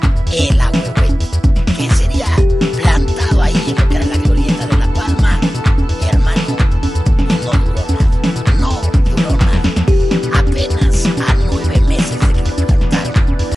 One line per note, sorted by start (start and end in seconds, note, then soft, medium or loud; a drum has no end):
0.00 0.10 G2 loud
0.00 13.55 E3 medium
0.00 13.55 B3 medium
0.00 2.36 E4 medium
0.00 kick loud
0.00 clap loud
0.00 closed hi-hat medium
0.00 high conga medium
0.00 maracas medium
0.15 0.22 E2 medium
0.15 maracas soft
0.27 0.31 E2 loud
0.27 open hi-hat loud
0.39 0.45 E2 loud
0.39 closed hi-hat medium
0.39 high conga medium
0.39 maracas medium
0.50 0.57 E2 medium
0.50 kick loud
0.50 closed hi-hat medium
0.50 maracas medium
0.62 0.66 E2 medium
0.62 closed hi-hat soft
0.62 maracas soft
0.74 0.80 E3 loud
0.74 snare medium
0.74 open hi-hat loud
0.74 high conga medium
0.85 0.92 B2 medium
0.85 closed hi-hat soft
0.85 maracas medium
0.97 1.04 G2 loud
0.97 kick loud
0.97 clap loud
0.97 closed hi-hat medium
0.97 maracas medium
1.09 1.15 E2 medium
1.09 closed hi-hat soft
1.09 high conga medium
1.09 maracas soft
1.20 1.25 E2 loud
1.20 open hi-hat loud
1.33 1.39 E2 loud
1.33 closed hi-hat medium
1.33 maracas medium
1.44 1.51 E2 medium
1.44 kick loud
1.44 closed hi-hat medium
1.44 high conga medium
1.44 maracas medium
1.56 1.60 E2 medium
1.56 snare soft
1.56 maracas soft
1.67 1.71 E2 loud
1.67 snare medium
1.67 open hi-hat loud
1.80 1.92 B2 medium
1.80 closed hi-hat soft
1.80 high conga medium
1.80 maracas medium
1.90 1.98 D2 medium
1.90 kick loud
1.90 clap loud
1.90 closed hi-hat medium
1.90 maracas medium
2.03 2.09 E2 medium
2.03 maracas soft
2.14 2.18 D2 loud
2.14 open hi-hat medium
2.14 high conga medium
2.26 2.36 E2 loud
2.26 closed hi-hat soft
2.26 maracas medium
2.38 3.04 G4 medium
2.38 9.86 A4 medium
2.38 kick loud
2.38 closed hi-hat medium
2.38 maracas medium
2.50 2.54 E2 medium
2.50 closed hi-hat soft
2.50 maracas soft
2.61 2.68 E3 loud
2.61 snare medium
2.61 open hi-hat loud
2.61 high conga medium
2.73 2.80 B2 medium
2.73 closed hi-hat soft
2.73 maracas medium
2.84 2.91 G2 loud
2.84 kick loud
2.84 clap loud
2.84 closed hi-hat medium
2.84 maracas medium
2.97 3.03 E2 medium
2.97 closed hi-hat soft
2.97 high conga medium
2.97 maracas soft
3.08 3.12 E2 loud
3.08 open hi-hat medium
3.20 3.26 E2 loud
3.20 closed hi-hat soft
3.20 maracas medium
3.31 3.38 E2 medium
3.31 kick loud
3.31 closed hi-hat medium
3.31 high conga medium
3.31 maracas medium
3.43 3.47 E2 medium
3.43 snare soft
3.43 maracas soft
3.55 3.62 E3 loud
3.55 snare medium
3.55 open hi-hat loud
3.67 3.73 B2 medium
3.67 closed hi-hat medium
3.67 high conga medium
3.67 maracas medium
3.78 3.85 G2 loud
3.78 kick loud
3.78 clap loud
3.78 closed hi-hat medium
3.78 maracas medium
3.90 3.97 E2 medium
3.90 3.98 D4 medium
3.90 maracas soft
4.02 4.06 E2 loud
4.02 4.10 D4 medium
4.02 open hi-hat medium
4.02 high conga medium
4.14 4.20 E2 loud
4.14 closed hi-hat medium
4.14 maracas medium
4.25 4.32 E2 medium
4.25 kick loud
4.25 closed hi-hat medium
4.25 maracas medium
4.37 4.41 E2 medium
4.37 closed hi-hat soft
4.37 high conga medium
4.37 maracas soft
4.49 4.55 E3 loud
4.49 snare medium
4.49 open hi-hat loud
4.61 4.67 B2 medium
4.61 closed hi-hat medium
4.61 maracas medium
4.72 4.79 G2 loud
4.72 kick loud
4.72 clap loud
4.72 closed hi-hat medium
4.72 high conga medium
4.72 maracas medium
4.84 4.90 E2 medium
4.84 closed hi-hat soft
4.84 maracas soft
4.95 5.00 E2 loud
4.95 open hi-hat medium
5.08 5.14 E2 loud
5.08 closed hi-hat medium
5.08 high conga medium
5.08 maracas medium
5.19 5.26 E2 medium
5.19 kick loud
5.19 closed hi-hat medium
5.19 maracas medium
5.31 5.35 E2 medium
5.31 snare soft
5.31 maracas soft
5.42 5.49 E3 loud
5.42 snare medium
5.42 open hi-hat loud
5.42 high conga medium
5.55 5.61 B2 medium
5.55 closed hi-hat medium
5.55 maracas medium
5.65 5.73 G2 loud
5.65 kick loud
5.65 clap loud
5.65 closed hi-hat medium
5.65 maracas medium
5.78 5.84 E2 medium
5.78 high conga medium
5.78 maracas soft
5.89 5.93 E2 loud
5.89 open hi-hat medium
6.01 6.08 E2 loud
6.01 closed hi-hat medium
6.01 maracas medium
6.12 6.19 E2 medium
6.12 kick loud
6.12 closed hi-hat medium
6.12 high conga medium
6.12 maracas medium
6.25 6.29 E2 medium
6.25 closed hi-hat soft
6.25 maracas soft
6.36 6.43 E3 loud
6.36 snare medium
6.36 open hi-hat loud
6.48 6.55 B2 medium
6.48 closed hi-hat medium
6.48 high conga medium
6.48 maracas medium
6.59 6.66 G2 loud
6.59 kick loud
6.59 clap loud
6.59 closed hi-hat medium
6.59 maracas medium
6.71 6.78 E2 medium
6.71 closed hi-hat soft
6.71 maracas soft
6.83 6.87 E2 loud
6.83 open hi-hat medium
6.83 high conga medium
6.95 7.01 E2 loud
6.95 closed hi-hat medium
6.95 maracas medium
7.06 7.13 E2 medium
7.06 kick loud
7.06 closed hi-hat medium
7.06 maracas medium
7.19 7.22 E2 medium
7.19 snare soft
7.19 high conga medium
7.19 maracas soft
7.30 7.37 E3 loud
7.30 snare medium
7.30 open hi-hat loud
7.42 7.48 B2 medium
7.42 closed hi-hat medium
7.42 maracas medium
7.53 7.60 G2 loud
7.53 kick loud
7.53 clap loud
7.53 closed hi-hat medium
7.53 high conga medium
7.53 maracas medium
7.66 7.72 E2 medium
7.66 maracas soft
7.77 7.81 E2 loud
7.77 open hi-hat medium
7.88 7.95 E2 loud
7.88 closed hi-hat medium
7.88 high conga medium
7.88 maracas medium
8.00 8.07 E2 medium
8.00 kick loud
8.00 closed hi-hat medium
8.00 maracas medium
8.12 8.16 E2 medium
8.12 closed hi-hat soft
8.12 maracas soft
8.24 8.30 E3 loud
8.24 snare medium
8.24 open hi-hat loud
8.24 high conga medium
8.36 8.42 B2 medium
8.36 closed hi-hat medium
8.36 maracas medium
8.47 8.54 G2 loud
8.47 kick loud
8.47 clap loud
8.47 closed hi-hat medium
8.47 maracas medium
8.59 8.65 E2 medium
8.59 closed hi-hat soft
8.59 high conga medium
8.59 maracas soft
8.70 8.75 E2 loud
8.70 open hi-hat loud
8.83 8.89 E2 loud
8.83 closed hi-hat medium
8.83 maracas medium
8.94 9.01 E2 medium
8.94 kick loud
8.94 clap soft
8.94 closed hi-hat medium
8.94 high conga medium
8.94 maracas medium
9.06 9.10 E2 medium
9.06 snare soft
9.06 closed hi-hat soft
9.06 maracas soft
9.17 9.24 E3 loud
9.17 snare medium
9.17 open hi-hat loud
9.30 9.36 B2 medium
9.30 kick medium
9.30 closed hi-hat medium
9.30 high conga medium
9.30 maracas medium
9.40 9.48 G2 loud
9.40 kick loud
9.40 snare medium
9.40 clap loud
9.40 closed hi-hat medium
9.40 maracas medium
9.53 9.59 E2 medium
9.53 snare medium
9.53 maracas soft
9.64 9.68 E2 loud
9.64 snare medium
9.64 open hi-hat medium
9.64 high conga medium
9.76 9.83 E2 loud
9.76 snare medium
9.76 closed hi-hat medium
9.76 maracas medium
9.88 9.94 E2 medium
9.88 13.55 D4 medium
9.88 10.54 G4 medium
9.88 kick loud
9.88 closed hi-hat medium
9.88 crash medium
9.88 maracas medium
10.00 10.04 E2 medium
10.00 closed hi-hat soft
10.00 maracas soft
10.11 10.18 E3 loud
10.11 snare medium
10.11 open hi-hat loud
10.11 high conga medium
10.23 10.30 B2 medium
10.23 closed hi-hat medium
10.23 maracas medium
10.34 10.41 G2 loud
10.34 kick loud
10.34 clap loud
10.34 closed hi-hat medium
10.34 maracas medium
10.47 10.53 E2 medium
10.47 closed hi-hat soft
10.47 high conga medium
10.47 maracas soft
10.58 10.62 E2 loud
10.58 open hi-hat medium
10.70 10.76 E2 loud
10.70 closed hi-hat medium
10.70 maracas medium
10.81 10.88 E2 medium
10.81 kick loud
10.81 closed hi-hat medium
10.81 high conga medium
10.81 maracas medium
10.94 10.97 E2 medium
10.94 snare soft
10.94 maracas soft
11.05 11.12 E3 loud
11.05 snare medium
11.05 open hi-hat loud
11.17 11.23 B2 medium
11.17 closed hi-hat medium
11.17 high conga medium
11.17 maracas medium
11.28 11.35 G2 loud
11.28 kick loud
11.28 clap loud
11.28 closed hi-hat medium
11.28 maracas medium
11.41 11.47 E2 medium
11.41 maracas soft
11.52 11.56 E2 loud
11.52 open hi-hat medium
11.52 high conga medium
11.64 11.70 E2 loud
11.64 closed hi-hat medium
11.64 maracas medium
11.75 11.82 E2 medium
11.75 kick loud
11.75 closed hi-hat medium
11.75 maracas medium
11.87 11.91 E2 medium
11.87 closed hi-hat soft
11.87 high conga medium
11.87 maracas soft
11.99 12.05 E3 loud
11.99 snare medium
11.99 open hi-hat loud
12.11 12.17 B2 medium
12.11 closed hi-hat medium
12.11 maracas medium
12.22 12.29 G2 loud
12.22 kick loud
12.22 clap loud
12.22 closed hi-hat medium
12.22 high conga medium
12.22 maracas medium
12.34 12.40 E2 medium
12.34 closed hi-hat soft
12.34 maracas soft
12.46 12.50 E2 loud
12.46 open hi-hat loud
12.58 12.64 E2 loud
12.58 closed hi-hat medium
12.58 high conga medium
12.58 maracas medium
12.69 12.76 E2 medium
12.69 kick loud
12.69 closed hi-hat medium
12.69 maracas medium
12.81 12.85 E2 medium
12.81 snare soft
12.81 maracas soft
12.92 12.99 E3 loud
12.92 snare medium
12.92 open hi-hat loud
12.92 high conga medium
13.05 13.11 B2 medium
13.05 closed hi-hat medium
13.05 maracas medium
13.15 13.23 G2 loud
13.15 kick loud
13.15 clap loud
13.15 closed hi-hat medium
13.15 maracas medium
13.27 13.34 E2 medium
13.27 high conga medium
13.27 maracas soft
13.39 13.43 E2 loud
13.39 open hi-hat loud
13.52 13.55 E2 loud
13.52 closed hi-hat medium